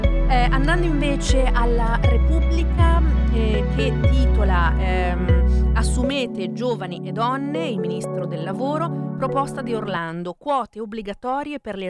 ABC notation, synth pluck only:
X:1
M:4/4
L:1/8
Q:1/4=120
K:D
V:1 name="Synth pluck"
c4- c B3 | c2 z4 B A | c4- c B z2 | c2 z4 B A |
c4- c B3 |]